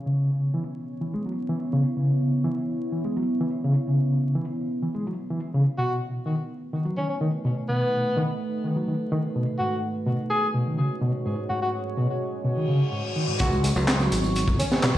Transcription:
0.00 5.74 B3 medium
0.00 5.74 E4 medium
0.00 5.74 C#5 medium
0.06 0.53 C#3 medium
0.54 0.63 E3 medium
1.02 1.13 E3 medium
1.14 1.25 G#3 medium
1.26 1.31 F#3 medium
1.49 1.58 E3 medium
1.73 1.82 C#3 medium
1.97 2.44 C#3 medium
2.45 2.54 E3 medium
2.92 3.03 E3 medium
3.04 3.16 G#3 medium
3.17 3.22 F#3 medium
3.40 3.49 E3 medium
3.64 3.73 C#3 loud
3.88 4.34 C#3 medium
4.35 4.44 E3 medium
4.82 4.94 E3 medium
4.95 5.06 G#3 medium
5.07 5.12 F#3 medium
5.30 5.39 E3 medium
5.54 5.63 C#3 medium
5.78 6.25 B2 medium
5.78 9.55 A3 medium
5.78 9.55 D#4 medium
5.78 5.95 F#4 medium
5.78 9.55 B4 medium
6.26 6.35 D#3 medium
6.73 6.84 D#3 medium
6.86 6.97 F#3 medium
6.97 7.03 D#3 medium
6.97 7.05 C#4 medium
7.09 7.17 C#4 medium
7.21 7.30 D#3 medium
7.45 7.54 B2 medium
7.69 8.15 B2 medium
7.69 8.35 B3 medium
8.17 8.25 D#3 medium
8.64 8.75 D#3 medium
8.76 8.87 F#3 medium
8.88 8.93 D#3 medium
9.12 9.21 D#3 medium
9.36 9.44 B2 medium
9.58 10.06 G#2 medium
9.58 13.36 G#3 medium
9.58 9.76 F#4 medium
9.58 13.36 F#4 medium
9.58 13.36 C#5 medium
10.07 10.16 B2 medium
10.30 10.48 G#4 medium
10.54 10.65 B2 medium
10.66 10.78 D#3 medium
10.78 10.83 C#3 medium
11.02 11.11 B2 medium
11.25 11.34 G#2 loud
11.49 11.96 G#2 medium
11.49 11.57 F#4 medium
11.62 11.69 F#4 medium
11.97 12.06 B2 medium
12.44 12.56 B2 medium
12.44 reverse cymbal medium
12.56 12.68 D#3 medium
12.68 12.79 C#3 medium
12.92 13.04 G#2 medium
13.16 13.25 D#3 medium
13.28 13.39 G#2 medium
13.40 13.72 C#2 medium
13.40 13.49 C#3 medium
13.40 14.97 B3 medium
13.40 14.97 E4 medium
13.40 13.57 F#4 medium
13.40 14.97 C#5 medium
13.40 kick loud
13.40 closed hi-hat loud
13.40 tambourine soft
13.52 tambourine soft
13.52 high conga medium
13.64 13.69 G#3 loud
13.64 closed hi-hat medium
13.64 ride medium
13.64 tambourine medium
13.76 14.08 C#2 loud
13.76 13.81 F#3 loud
13.76 tambourine soft
13.88 snare loud
13.88 clap loud
13.88 closed hi-hat medium
13.88 tambourine soft
13.88 high conga medium
14.00 14.46 F#3 loud
14.00 snare soft
14.00 tambourine soft
14.12 14.44 G#1 medium
14.12 closed hi-hat medium
14.12 ride medium
14.12 tambourine medium
14.23 tambourine soft
14.23 high conga medium
14.36 closed hi-hat medium
14.36 tambourine soft
14.48 14.57 C#2 medium
14.48 kick loud
14.48 tambourine soft
14.59 14.67 C#4 medium
14.59 closed hi-hat medium
14.59 ride medium
14.59 tambourine medium
14.59 high conga medium
14.59 low conga medium
14.72 14.83 B3 loud
14.72 14.79 C#4 medium
14.72 snare medium
14.72 tambourine soft
14.82 14.92 B2 loud
14.82 snare loud
14.82 clap loud
14.82 closed hi-hat medium
14.82 tambourine soft

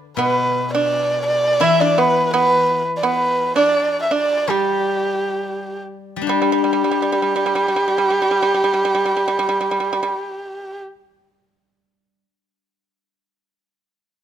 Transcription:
0.17 1.62 B2 soft
0.17 0.69 B3 medium
0.17 0.69 B4 medium
0.74 1.59 D4 medium
0.74 1.23 D5 medium
1.27 1.65 D5 medium
1.60 3.72 E3 soft
1.60 1.78 E4 medium
1.60 1.82 E5 medium
1.80 1.97 D4 medium
1.80 2.00 D5 medium
1.98 2.31 B3 medium
1.98 2.34 B4 medium
2.34 2.82 B3 medium
2.34 2.82 B4 medium
2.97 3.06 D5 medium
3.03 3.52 B3 medium
3.03 3.54 B4 medium
3.55 4.07 D4 medium
3.55 3.99 D5 medium
4.03 4.13 E5 medium
4.11 4.47 D4 medium
4.11 4.52 D5 medium
4.48 6.15 G3 soft
4.48 5.76 G3 soft
4.48 5.80 G4 medium
6.16 12.23 G3 soft
6.22 10.97 D4 soft
6.27 6.39 G3 medium
6.27 10.81 G4 soft
6.27 10.79 G4 medium
6.42 6.51 G3 medium
6.52 6.61 G3 medium
6.64 6.72 G3 soft
6.73 6.82 G3 soft
6.84 6.90 G3 soft
6.91 7.01 G3 soft
7.02 7.11 G3 soft
7.12 7.21 G3 medium
7.22 7.34 G3 soft
7.36 7.45 G3 medium
7.46 7.54 G3 soft
7.55 7.66 G3 soft
7.68 7.75 G3 soft
7.76 7.87 G3 soft
7.88 7.97 G3 soft
7.98 8.09 G3 soft
8.10 8.20 G3 soft
8.22 8.30 G3 soft
8.31 8.41 G3 soft
8.43 8.52 G3 soft
8.54 8.63 G3 soft
8.64 8.72 G3 soft
8.74 8.84 G3 soft
8.85 8.93 G3 soft
8.95 9.04 G3 soft
9.05 9.15 G3 soft
9.17 9.27 G3 soft
9.28 9.38 G3 soft
9.39 9.48 G3 soft
9.49 9.59 G3 medium
9.61 9.70 G3 soft
9.71 9.79 G3 soft
9.80 9.91 G3 soft
9.93 10.02 G3 medium
10.03 10.13 G3 soft

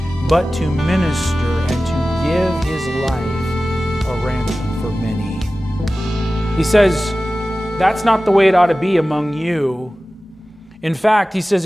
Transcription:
0.00 0.26 F1 medium
0.00 0.28 E3 medium
0.00 0.31 G3 medium
0.00 0.30 B3 medium
0.00 0.31 D4 medium
0.00 0.26 G4 medium
0.00 0.31 G4 loud
0.00 0.25 E5 medium
0.00 3.04 B5 medium
0.00 0.27 D6 medium
0.28 1.19 E1 loud
0.28 1.42 E3 loud
0.28 1.43 A3 medium
0.28 1.43 B3 loud
0.28 1.44 C4 loud
0.28 5.84 A4 medium
0.28 5.84 G5 medium
0.28 5.84 C6 medium
0.28 kick loud
0.28 closed hi-hat medium
0.33 0.38 F#4 medium
0.39 1.48 G4 loud
0.78 1.66 D4 loud
1.23 3.06 E1 medium
1.23 closed hi-hat medium
1.67 2.82 E3 medium
1.67 2.82 A3 medium
1.67 2.83 B3 medium
1.67 2.83 C4 medium
1.67 2.66 E4 loud
1.67 snare loud
1.67 closed hi-hat medium
1.72 2.84 A4 medium
2.62 3.12 G4 loud
2.62 kick medium
2.62 closed hi-hat medium
3.06 3.98 E1 loud
3.06 4.21 E3 medium
3.06 4.21 A3 medium
3.06 4.22 B3 medium
3.06 4.23 C4 medium
3.06 4.96 A4 loud
3.06 5.85 A5 medium
3.06 kick loud
3.06 closed hi-hat medium
3.11 4.23 G4 medium
4.01 5.37 G1 medium
4.01 kick loud
4.01 closed hi-hat medium
4.46 5.61 E3 medium
4.46 5.61 A3 medium
4.46 5.62 B3 medium
4.46 5.62 C4 medium
4.46 snare loud
4.46 closed hi-hat medium
4.51 5.63 D4 medium
5.41 5.84 G1 medium
5.41 kick medium
5.41 closed hi-hat medium
5.79 9.38 E3 medium
5.83 9.42 A3 medium
5.88 9.47 A1 medium
5.88 9.43 A3 medium
5.88 9.46 B3 medium
5.88 9.43 A4 medium
5.88 9.44 A4 medium
5.88 9.43 B4 medium
5.88 9.43 E5 medium
5.88 9.43 G5 medium
5.88 kick loud
5.88 crash medium
5.92 9.51 C4 medium
5.97 9.55 G4 medium

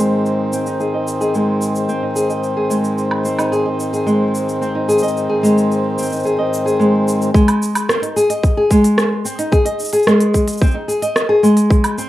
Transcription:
0.00 7.30 G#2 medium
0.00 7.30 D#3 medium
0.00 0.51 G#3 medium
0.00 7.31 C4 medium
0.26 shaker soft
0.53 0.66 C4 medium
0.53 shaker medium
0.66 0.79 D#4 medium
0.66 shaker soft
0.80 0.93 G#4 medium
0.80 shaker soft
0.94 1.20 D#5 medium
1.08 shaker medium
1.21 1.33 G#4 medium
1.21 shaker soft
1.35 1.88 G#3 medium
1.35 shaker soft
1.62 shaker medium
1.75 shaker soft
1.89 2.02 C4 medium
1.89 shaker soft
2.03 2.15 D#4 medium
2.16 2.29 G#4 medium
2.16 shaker medium
2.30 2.56 D#5 medium
2.30 shaker soft
2.44 shaker soft
2.57 2.69 G#4 medium
2.70 3.24 G#3 medium
2.70 shaker medium
2.84 shaker soft
2.98 shaker soft
3.11 low woodblock medium
3.25 3.38 C4 medium
3.25 shaker medium
3.38 3.51 D#4 medium
3.38 low woodblock medium
3.38 shaker soft
3.52 3.65 G#4 medium
3.52 shaker soft
3.66 3.92 D#5 medium
3.80 shaker medium
3.93 4.06 G#4 medium
3.93 shaker soft
4.06 4.60 G#3 medium
4.06 shaker soft
4.35 shaker medium
4.49 shaker soft
4.62 4.75 C4 medium
4.62 shaker soft
4.75 4.88 D#4 medium
4.89 5.02 G#4 medium
4.89 shaker medium
4.98 shaker medium
5.02 5.28 D#5 medium
5.02 shaker soft
5.08 shaker soft
5.17 shaker soft
5.29 5.42 G#4 medium
5.43 5.97 G#3 medium
5.43 shaker medium
5.58 shaker soft
5.72 shaker soft
5.98 6.11 C4 medium
5.98 shaker medium
6.02 shaker medium
6.06 shaker soft
6.09 6.24 D#4 medium
6.09 shaker soft
6.12 shaker soft
6.16 shaker soft
6.23 6.38 G#4 medium
6.23 shaker soft
6.26 shaker soft
6.39 6.65 D#5 medium
6.54 shaker medium
6.66 6.78 G#4 medium
6.66 shaker soft
6.79 7.33 G#3 medium
6.79 shaker soft
7.08 shaker medium
7.22 shaker soft
7.34 7.87 G#3 loud
7.34 kick loud
7.34 shaker soft
7.48 open hi-hat soft
7.48 low woodblock medium
7.63 shaker medium
7.75 open hi-hat medium
7.75 low woodblock medium
7.75 shaker soft
7.89 8.02 C4 medium
7.89 cross-stick loud
7.89 shaker soft
8.02 8.15 D#4 medium
8.02 open hi-hat soft
8.16 8.29 G#4 loud
8.16 shaker medium
8.30 8.56 D#5 medium
8.30 open hi-hat medium
8.30 shaker soft
8.43 kick loud
8.43 shaker soft
8.57 8.70 G#4 medium
8.71 9.24 G#3 loud
8.71 kick medium
8.71 shaker medium
8.84 open hi-hat medium
8.84 shaker soft
8.98 cross-stick loud
8.98 shaker soft
9.25 9.38 C4 medium
9.25 shaker medium
9.39 9.51 D#4 medium
9.39 open hi-hat medium
9.39 shaker soft
9.52 9.65 G#4 loud
9.52 kick loud
9.52 shaker soft
9.65 9.92 D#5 medium
9.65 open hi-hat soft
9.80 shaker medium
9.84 shaker medium
9.89 shaker soft
9.93 10.06 G#4 loud
9.93 open hi-hat medium
9.93 shaker soft
9.98 shaker soft
10.03 10.60 G#3 loud
10.03 shaker soft
10.07 cross-stick loud
10.07 shaker soft
10.20 open hi-hat soft
10.34 kick medium
10.34 shaker medium
10.48 open hi-hat medium
10.48 shaker soft
10.53 shaker soft
10.57 10.74 C4 medium
10.57 shaker soft
10.62 kick loud
10.62 shaker soft
10.66 shaker soft
10.71 10.87 D#4 medium
10.71 shaker soft
10.88 11.02 G#4 medium
10.88 shaker medium
11.02 11.28 D#5 medium
11.02 open hi-hat medium
11.02 shaker soft
11.16 cross-stick loud
11.16 shaker soft
11.29 11.42 G#4 medium
11.43 11.96 G#3 loud
11.43 shaker medium
11.57 open hi-hat medium
11.57 shaker soft
11.71 kick loud
11.71 shaker soft
11.84 open hi-hat soft
11.84 low woodblock medium
11.98 12.08 C4 medium
11.98 shaker medium

